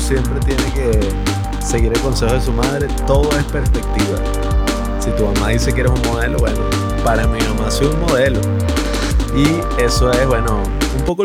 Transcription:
0.00 0.75 A#1 loud
0.00 11.09 A#3 medium
0.00 11.09 D4 medium
0.00 11.09 G4 medium
0.00 11.09 A#4 medium
0.00 0.92 D5 medium
0.00 4.14 G5 medium
0.08 closed hi-hat medium
0.16 snare soft
0.25 closed hi-hat medium
0.42 kick loud
0.42 closed hi-hat medium
0.50 snare medium
0.59 snare loud
0.59 closed hi-hat medium
0.67 kick medium
0.67 snare soft
0.67 closed hi-hat soft
0.76 0.92 A#1 loud
0.76 closed hi-hat medium
0.93 1.26 G1 loud
0.93 3.65 C5 medium
0.93 kick loud
0.93 closed hi-hat medium
1.02 snare medium
1.10 closed hi-hat medium
1.27 1.43 G2 loud
1.27 snare loud
1.27 closed hi-hat medium
1.36 closed hi-hat soft
1.44 2.28 G1 medium
1.44 closed hi-hat medium
1.53 snare soft
1.61 closed hi-hat medium
1.70 snare soft
1.78 kick loud
1.78 closed hi-hat medium
1.95 snare loud
1.95 closed hi-hat medium
2.04 closed hi-hat soft
2.12 closed hi-hat medium
2.29 2.62 G1 loud
2.29 closed hi-hat medium
2.46 closed hi-hat medium
2.64 snare loud
2.64 closed hi-hat medium
2.72 closed hi-hat soft
2.81 3.30 G1 loud
2.81 kick medium
2.81 closed hi-hat medium
2.89 snare soft
2.98 closed hi-hat medium
3.15 kick loud
3.15 closed hi-hat medium
3.23 snare medium
3.32 3.64 A1 loud
3.32 snare loud
3.32 closed hi-hat medium
3.40 kick medium
3.40 snare soft
3.40 closed hi-hat soft
3.49 closed hi-hat medium
3.66 3.98 G1 loud
3.66 6.37 D5 medium
3.66 kick loud
3.66 closed hi-hat medium
3.74 5.09 A#3 loud
3.74 5.09 G4 medium
3.74 5.09 D5 loud
3.74 snare medium
3.83 closed hi-hat medium
4.00 4.16 G2 loud
4.00 snare loud
4.00 closed hi-hat medium
4.08 9.59 D5 medium
4.08 closed hi-hat soft
4.17 5.01 G1 loud
4.17 closed hi-hat medium
4.25 snare soft
4.34 closed hi-hat medium
4.43 snare soft
4.51 kick loud
4.51 closed hi-hat medium
4.68 snare loud
4.68 closed hi-hat medium
4.77 closed hi-hat soft
4.85 closed hi-hat medium
5.02 5.35 G1 loud
5.02 closed hi-hat medium
5.11 5.16 A#3 medium
5.11 5.16 G4 medium
5.11 5.16 D5 medium
5.19 closed hi-hat medium
5.36 6.20 A#1 medium
5.36 snare loud
5.36 closed hi-hat medium
5.45 closed hi-hat soft
5.53 closed hi-hat medium
5.62 snare soft
5.70 closed hi-hat medium
5.87 5.93 A#3 medium
5.87 5.93 G4 medium
5.87 5.93 D5 medium
5.87 kick loud
5.87 closed hi-hat medium
5.96 snare medium
6.04 snare loud
6.04 closed hi-hat medium
6.13 kick medium
6.13 snare soft
6.13 closed hi-hat soft
6.21 6.37 A#1 loud
6.21 closed hi-hat medium
6.38 6.71 G1 loud
6.38 9.10 C5 medium
6.38 kick loud
6.38 closed hi-hat medium
6.47 7.81 A#3 loud
6.47 7.81 G4 medium
6.47 7.81 D5 loud
6.47 snare medium
6.56 closed hi-hat medium
6.73 6.88 G2 medium
6.73 snare loud
6.73 closed hi-hat loud
6.81 closed hi-hat soft
6.90 7.74 G1 loud
6.90 closed hi-hat medium
6.98 snare soft
7.07 closed hi-hat medium
7.15 snare soft
7.24 kick loud
7.24 closed hi-hat medium
7.41 snare loud
7.41 closed hi-hat medium
7.49 closed hi-hat soft
7.58 closed hi-hat medium
7.75 8.08 G1 loud
7.75 closed hi-hat medium
7.83 7.88 A#3 medium
7.83 7.88 G4 medium
7.83 7.88 D5 medium
7.83 snare medium
7.92 closed hi-hat medium
8.09 snare loud
8.09 closed hi-hat loud
8.17 closed hi-hat soft
8.26 8.76 G2 loud
8.26 kick medium
8.26 closed hi-hat medium
8.34 snare soft
8.43 closed hi-hat medium
8.43 reverse cymbal medium
8.60 closed hi-hat medium
8.69 8.92 A#3 medium
8.69 8.92 G4 medium
8.69 8.92 D5 medium
8.69 snare medium
8.69 closed hi-hat soft
8.77 8.93 G1 loud
8.77 snare loud
8.77 closed hi-hat loud
8.86 snare medium
8.86 closed hi-hat soft
8.94 9.10 G1 loud
8.94 9.02 A#3 medium
8.94 9.02 G4 medium
8.94 9.02 D5 medium
8.94 snare medium
8.94 closed hi-hat medium
9.03 snare medium
9.11 9.44 G1 loud
9.11 11.09 D5 medium
9.11 kick loud
9.11 closed hi-hat loud
9.20 10.54 A#3 loud
9.20 10.54 G4 medium
9.20 10.54 D5 loud
9.20 snare medium
9.28 closed hi-hat medium
9.45 9.61 G2 loud
9.45 snare loud
9.45 closed hi-hat loud
9.54 11.09 G5 medium
9.54 closed hi-hat soft
9.62 10.46 G1 medium
9.62 closed hi-hat medium
9.71 snare soft
9.79 closed hi-hat medium
9.88 snare soft
9.96 kick loud
9.96 closed hi-hat medium
10.14 snare loud
10.14 closed hi-hat medium
10.22 closed hi-hat soft
10.31 closed hi-hat medium
10.48 10.80 G1 loud
10.48 closed hi-hat medium
10.56 10.61 A#3 medium
10.56 10.61 G4 medium
10.56 10.61 D5 medium
10.65 closed hi-hat medium
10.82 11.09 A#1 loud
10.82 snare loud
10.82 closed hi-hat medium
10.90 closed hi-hat soft
10.99 closed hi-hat medium

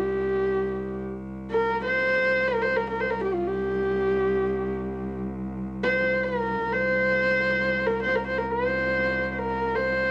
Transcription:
0.00 2.26 C2 medium
0.00 1.01 G4 medium
1.52 1.82 A#4 medium
1.85 2.50 C5 medium
2.27 6.63 C2 medium
2.48 2.64 A#4 medium
2.63 2.78 C5 medium
2.77 2.88 A#4 medium
2.90 3.02 A#4 medium
3.01 3.12 C5 medium
3.11 3.22 A#4 medium
3.24 3.36 G4 medium
3.34 3.49 F4 medium
3.48 5.19 G4 medium
5.84 6.25 C5 medium
6.24 6.74 A#4 medium
6.64 10.11 C2 medium
6.72 7.88 C5 medium
7.86 8.02 A#4 medium
8.02 8.17 C5 medium
8.16 8.26 A#4 medium
8.27 8.40 C5 medium
8.38 8.53 A#4 medium
8.52 9.32 C5 medium
9.32 9.40 C5 medium
9.39 9.76 A#4 medium
9.75 10.11 C5 medium

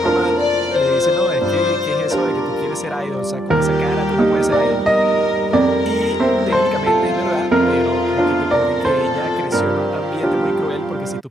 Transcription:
0.00 1.44 F2 medium
0.00 1.41 C4 medium
0.00 3.51 F4 medium
0.00 0.37 A#4 loud
0.00 3.51 D5 medium
0.05 1.37 D4 soft
0.05 1.37 F4 soft
0.05 1.38 A#4 medium
0.40 0.72 D5 medium
0.73 1.41 C5 medium
1.41 2.09 G2 soft
1.41 3.49 G3 medium
1.41 2.10 C5 medium
2.12 3.46 D4 soft
2.12 3.47 F4 soft
2.12 3.47 G4 soft
2.12 3.16 A#4 medium
3.50 4.16 D#2 medium
3.50 5.48 G3 medium
3.50 5.49 D#4 medium
3.50 4.48 G4 medium
3.50 4.48 A#4 medium
3.50 5.49 A#4 medium
4.19 5.49 A#3 soft
4.19 5.49 D#4 medium
4.19 5.49 G4 medium
4.52 4.84 A#4 medium
4.52 4.83 D5 medium
4.85 5.51 A#4 medium
4.85 5.49 D#5 medium
5.53 6.17 F2 medium
5.53 9.53 C4 medium
5.53 6.50 A#4 medium
5.53 7.52 C5 medium
5.53 6.48 D5 medium
5.53 7.52 E5 medium
6.20 7.48 C4 medium
6.20 6.51 C5 medium
6.20 7.48 E5 medium
6.52 6.86 A4 medium
6.52 6.83 C5 medium
6.86 7.50 F4 medium
6.86 7.48 A4 medium
7.51 8.16 F2 medium
7.51 8.49 F4 medium
7.51 11.21 F4 medium
7.51 8.47 A#4 medium
7.51 11.21 F5 medium
8.18 9.49 D4 medium
8.18 9.49 F4 medium
8.51 8.85 A#4 medium
8.51 8.82 D5 medium
8.85 9.53 A4 medium
8.85 9.49 C5 medium
9.52 10.21 G2 medium
9.52 11.21 G3 medium
9.52 11.21 G4 medium
9.52 11.21 A#4 medium
10.23 11.21 D4 soft
10.23 11.21 F4 soft
10.23 11.21 G4 soft

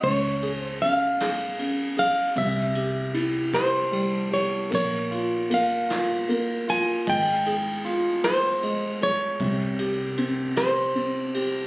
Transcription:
0.03 2.32 C#2 medium
0.03 0.81 C#4 medium
0.03 0.59 C#5 medium
0.03 kick medium
0.03 ride medium
0.42 1.19 G#4 medium
0.42 ride soft
0.59 0.81 C5 medium
0.81 1.57 C#4 medium
0.81 1.98 F5 loud
0.81 ride medium
1.20 1.95 G#4 medium
1.20 snare medium
1.20 ride medium
1.59 2.34 C#4 medium
1.59 ride soft
1.97 2.35 G#4 medium
1.97 2.38 F5 medium
1.97 ride medium
2.35 4.68 C2 medium
2.35 4.67 C3 medium
2.35 3.11 E5 medium
2.35 kick medium
2.35 ride medium
2.75 3.52 G4 medium
2.75 ride soft
3.14 4.68 E4 medium
3.14 ride medium
3.53 4.29 G4 medium
3.53 4.33 C5 medium
3.53 kick medium
3.53 snare medium
3.53 ride medium
3.92 4.69 G3 medium
3.92 ride medium
4.31 4.70 G4 soft
4.31 4.70 C#5 medium
4.31 ride soft
4.70 7.03 A#1 medium
4.70 5.48 A#3 medium
4.70 kick medium
4.70 ride medium
4.75 5.54 C#5 medium
5.11 5.87 F4 medium
5.11 ride soft
5.50 6.27 A#3 medium
5.50 ride medium
5.54 6.69 F5 medium
5.89 6.66 F4 medium
5.89 snare medium
5.89 ride medium
6.29 7.05 A#3 medium
6.29 ride medium
6.68 7.06 F4 medium
6.68 7.09 G#5 loud
6.68 ride soft
7.07 9.36 G#1 medium
7.07 8.61 G#3 medium
7.07 7.82 G5 medium
7.07 kick medium
7.07 ride medium
7.46 8.22 G#4 medium
7.46 ride medium
7.85 9.36 F4 medium
7.85 ride medium
8.23 9.00 G#4 medium
8.23 9.03 C5 medium
8.23 snare medium
8.23 ride medium
8.63 9.38 G#3 medium
8.63 ride soft
9.01 9.39 G#4 medium
9.01 10.14 C#5 loud
9.01 ride medium
9.40 11.66 C2 medium
9.40 11.66 C3 medium
9.40 kick medium
9.40 ride medium
9.79 10.55 G4 medium
9.79 ride soft
10.17 10.94 C4 medium
10.17 ride soft
10.56 11.33 G4 medium
10.56 11.66 C5 medium
10.56 snare medium
10.56 ride medium
10.95 11.66 C4 medium
10.95 ride soft
11.34 11.66 G4 medium
11.34 ride soft

